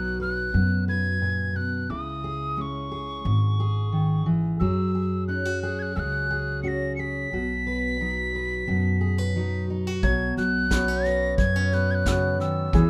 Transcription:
0.00 0.50 B1 medium
0.00 0.53 B2 medium
0.00 1.89 F#3 soft
0.00 1.85 D#4 soft
0.00 0.53 F#4 soft
0.00 0.19 B4 soft
0.00 0.18 F#6 medium
0.20 0.87 B4 medium
0.20 0.85 F#6 medium
0.54 1.85 F#2 medium
0.54 1.21 B2 soft
0.54 1.86 F#4 soft
0.88 1.86 B4 medium
0.88 1.58 G#6 medium
1.22 1.55 A#2 medium
1.55 1.89 B2 soft
1.55 1.91 F#6 medium
1.89 3.21 C#2 medium
1.89 3.25 C#3 medium
1.89 3.26 E4 soft
1.89 2.57 D#6 medium
2.24 2.91 G#4 medium
2.57 4.57 G#3 soft
2.57 4.57 C#4 soft
2.57 2.62 D#6 medium
2.61 4.27 C#6 medium
2.92 3.59 G#4 medium
3.25 4.57 G#1 medium
3.25 4.61 G#2 medium
3.60 4.60 G#4 medium
3.92 4.26 D#3 soft
4.26 4.60 E3 medium
4.60 5.93 F#2 medium
4.60 7.99 F#3 medium
4.60 4.94 G#4 medium
4.60 5.24 E6 medium
4.95 5.62 G#4 soft
5.28 6.62 C#4 soft
5.28 5.45 D#4 soft
5.28 5.60 F#6 medium
5.45 6.63 F#4 soft
5.62 5.95 G#4 medium
5.62 5.80 F#6 medium
5.79 5.97 F#6 medium
5.79 5.83 G#6 medium
5.96 7.28 C#2 medium
5.96 7.32 C#3 medium
5.96 6.29 G#4 medium
5.96 6.00 E6 medium
5.96 6.60 F#6 medium
6.31 6.98 G#4 medium
6.63 7.28 C#4 soft
6.63 7.33 F#4 soft
6.63 6.69 C#7 medium
6.68 6.95 A#6 medium
6.96 7.32 G#4 medium
6.96 7.01 C#7 medium
7.00 9.64 B6 medium
7.32 8.64 B1 medium
7.32 8.66 B2 medium
7.32 8.67 F#4 medium
7.67 8.34 B4 soft
8.00 9.35 F#3 soft
8.00 9.35 D#4 soft
8.35 9.00 B4 medium
8.68 9.99 F#2 medium
8.68 9.99 B2 soft
8.68 9.70 F#4 soft
9.01 9.18 G#4 medium
9.18 10.03 B4 soft
9.36 12.74 F#3 soft
9.36 9.69 D#4 soft
9.70 9.87 D#4 medium
9.87 10.03 F#4 soft
10.03 10.35 B1 medium
10.03 12.70 B2 medium
10.03 12.74 F#3 medium
10.03 10.71 F#4 medium
10.03 10.34 G#6 medium
10.03 kick medium
10.03 snare soft
10.37 11.34 B1 medium
10.37 12.70 F#4 soft
10.37 11.07 F#6 medium
10.37 snare soft
10.70 10.88 B3 soft
10.70 11.71 B3 medium
10.70 12.05 C#4 medium
10.70 12.06 F#4 medium
10.70 kick medium
10.70 snare medium
10.88 11.38 C#4 soft
11.05 11.72 B4 medium
11.05 11.37 A#6 medium
11.05 snare soft
11.38 12.69 F#2 medium
11.38 11.56 B3 soft
11.38 11.75 G#6 medium
11.38 kick medium
11.38 snare soft
11.56 12.74 C#4 soft
11.72 12.04 B3 medium
11.72 12.70 B4 medium
11.72 11.92 F#6 medium
11.72 snare soft
11.91 12.09 F#6 medium
11.91 11.96 G#6 medium
12.06 12.40 C#3 medium
12.06 12.80 B3 medium
12.06 12.80 C#4 medium
12.06 12.74 F#4 medium
12.06 12.13 E6 medium
12.06 kick medium
12.06 snare medium
12.12 12.40 F#6 medium
12.40 12.73 D#3 medium
12.40 12.89 E6 medium
12.40 snare soft
12.73 12.89 E2 medium
12.73 12.89 E3 medium
12.73 12.89 G#4 medium
12.73 kick medium
12.73 snare soft

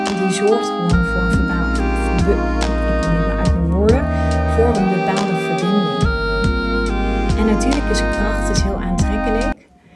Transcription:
0.00 1.28 G#3 medium
0.00 1.30 G#3 medium
0.00 0.86 C4 medium
0.00 1.29 C4 medium
0.00 0.86 D#4 medium
0.00 1.30 D#4 medium
0.00 0.49 G4 loud
0.00 1.31 F5 medium
0.00 0.86 G5 medium
0.00 1.30 G5 medium
0.00 1.31 G5 medium
0.00 1.30 D#6 medium
0.06 clap loud
0.06 closed hi-hat medium
0.47 0.89 G#4 loud
0.47 closed hi-hat soft
0.90 1.30 A1 medium
0.90 1.81 A#4 loud
0.90 kick medium
0.90 closed hi-hat medium
1.31 3.00 A#1 loud
1.31 3.83 G#3 medium
1.31 3.42 G#3 medium
1.31 3.84 C4 medium
1.31 3.42 D#4 medium
1.31 3.42 F4 medium
1.31 3.86 A#4 medium
1.31 3.86 D#5 medium
1.31 3.86 A#5 medium
1.31 3.86 C#6 medium
1.31 kick loud
1.31 closed hi-hat medium
1.35 3.86 C#4 medium
1.35 1.42 D4 medium
1.43 3.90 D#4 medium
1.75 2.22 G4 loud
1.75 closed hi-hat medium
2.19 2.65 F4 medium
2.19 kick loud
2.19 closed hi-hat medium
2.61 3.58 D#4 loud
2.61 clap loud
2.61 closed hi-hat medium
3.03 3.43 G#1 medium
3.03 closed hi-hat soft
3.45 3.85 D2 medium
3.45 kick medium
3.45 closed hi-hat medium
3.87 4.70 D#2 loud
3.87 6.39 E3 medium
3.87 5.97 E3 medium
3.87 6.40 A#3 medium
3.87 6.41 C#4 medium
3.87 5.97 A#4 medium
3.87 6.42 C#5 medium
3.87 6.41 E5 medium
3.87 5.97 G5 medium
3.87 9.52 G5 medium
3.87 6.41 D#6 medium
3.87 kick medium
3.87 closed hi-hat medium
3.92 4.71 D#4 medium
3.92 3.97 D#4 medium
3.99 6.45 E5 medium
4.31 closed hi-hat medium
4.75 4.84 G1 soft
4.75 5.64 G4 loud
4.75 closed hi-hat medium
5.17 clap loud
5.17 closed hi-hat medium
5.58 6.07 G#4 loud
5.58 closed hi-hat soft
6.01 6.41 G1 medium
6.01 kick medium
6.01 closed hi-hat medium
6.05 6.91 A#4 loud
6.42 8.11 G#1 loud
6.42 8.94 G3 medium
6.42 8.53 G#3 medium
6.42 8.95 A#3 medium
6.42 8.96 C4 medium
6.42 8.53 D#4 medium
6.42 8.53 F4 medium
6.42 8.97 A#4 medium
6.42 9.52 F5 medium
6.42 8.97 C6 medium
6.42 kick loud
6.42 closed hi-hat medium
6.48 8.97 F4 medium
6.86 7.34 G4 loud
6.86 closed hi-hat medium
7.29 7.77 F4 medium
7.29 kick loud
7.29 closed hi-hat medium
7.71 8.69 D#4 loud
7.71 clap loud
7.71 closed hi-hat medium
8.13 8.60 G1 medium
8.13 closed hi-hat soft
8.56 8.96 E1 medium
8.56 kick medium
8.56 closed hi-hat medium
8.98 9.52 F1 loud
8.98 9.52 G#3 medium
8.98 9.52 C4 medium
8.98 9.52 D#4 medium
8.98 9.52 G5 medium
8.98 9.52 D#6 medium
8.98 kick loud
8.98 closed hi-hat medium
9.02 9.52 D#4 medium
9.02 9.52 G5 medium
9.41 closed hi-hat medium

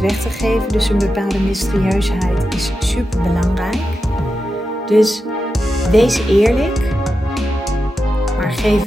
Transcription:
0.00 0.21 C4 medium
0.00 0.21 D#4 medium
0.00 0.21 G4 medium
0.00 0.21 C5 loud
0.09 0.31 C2 loud
0.09 snare loud
0.09 closed hi-hat medium
0.40 0.61 G1 medium
0.40 0.65 C4 medium
0.40 0.65 D#4 medium
0.40 0.65 G4 medium
0.40 0.65 C5 medium
0.40 closed hi-hat medium
0.70 1.13 G#1 loud
0.70 1.47 A#3 medium
0.70 1.47 D#4 medium
0.70 1.47 G#4 medium
0.70 1.47 A#4 loud
0.70 kick loud
0.70 closed hi-hat medium
1.00 closed hi-hat medium
1.31 1.52 G#1 medium
1.31 snare loud
1.31 closed hi-hat medium
1.61 1.82 G#1 loud
1.61 2.12 A#3 medium
1.61 2.12 D#4 medium
1.61 2.12 G#4 medium
1.61 2.12 A#4 medium
1.61 closed hi-hat medium
1.76 mid tom loud
1.91 2.13 G#1 loud
1.91 kick loud
1.91 closed hi-hat medium
2.22 2.43 G#1 loud
2.22 2.98 A#3 medium
2.22 2.98 D#4 medium
2.22 2.98 G#4 medium
2.22 2.98 A#4 loud
2.22 kick medium
2.22 closed hi-hat medium
2.37 mid tom medium
2.52 2.73 G#1 loud
2.52 snare loud
2.52 closed hi-hat medium
2.82 3.03 C#2 medium
2.82 kick loud
2.82 closed hi-hat medium
3.13 3.55 D#2 loud
3.13 3.89 A#3 medium
3.13 3.89 D#4 medium
3.13 3.89 G#4 medium
3.13 3.89 A#4 loud
3.13 kick loud
3.13 closed hi-hat medium
3.43 kick medium
3.43 closed hi-hat medium
3.73 3.94 D#2 medium
3.73 snare loud
3.73 closed hi-hat medium
4.03 4.25 D#2 loud
4.03 5.05 A#3 medium
4.03 5.05 D#4 medium
4.03 5.05 G#4 medium
4.03 5.05 A#4 loud
4.03 kick medium
4.03 closed hi-hat medium
4.03 mid tom medium
4.18 mid tom loud
5.25 5.50 A#3 medium
5.25 5.50 D#4 medium
5.25 5.50 G#4 medium
5.25 5.50 A#4 medium
5.55 5.97 C#2 loud
5.55 6.31 C#4 medium
5.55 6.31 F4 medium
5.55 6.31 G#4 medium
5.55 6.31 C#5 loud
5.55 kick loud
5.55 closed hi-hat medium
5.55 crash loud
5.85 kick medium
5.85 closed hi-hat medium
5.85 cowbell medium
6.00 mid tom medium
6.16 6.37 C#2 medium
6.16 snare loud
6.16 closed hi-hat medium
6.46 6.67 C#2 loud
6.46 7.10 C#4 medium
6.46 7.10 F4 medium
6.46 7.10 G#4 medium
6.46 7.10 C#5 loud
6.46 kick medium
6.46 closed hi-hat medium
6.46 cowbell medium
6.76 6.97 C#2 loud
6.76 kick loud
6.76 closed hi-hat medium
6.91 mid tom loud
7.06 7.28 C#2 loud
7.06 closed hi-hat medium
7.06 mid tom loud
7.06 cowbell medium
7.22 7.85 C#4 medium
7.22 7.85 F4 medium
7.22 7.85 G#4 medium
7.22 7.85 C#5 loud
7.37 7.58 C#2 loud
7.37 snare loud
7.37 closed hi-hat medium
7.67 7.88 G1 loud
7.67 closed hi-hat medium
7.97 8.40 G#1 loud
7.97 8.48 C4 medium
7.97 8.48 D#4 medium
7.97 8.48 G#4 medium
7.97 8.48 C5 loud
7.97 kick loud
7.97 closed hi-hat medium
8.28 closed hi-hat medium
8.28 cowbell medium
8.43 mid tom medium
8.58 8.79 G#1 loud
8.58 8.83 C4 medium
8.58 8.83 D#4 medium
8.58 8.83 G#4 medium
8.58 8.83 C5 loud
8.58 snare loud
8.58 closed hi-hat medium

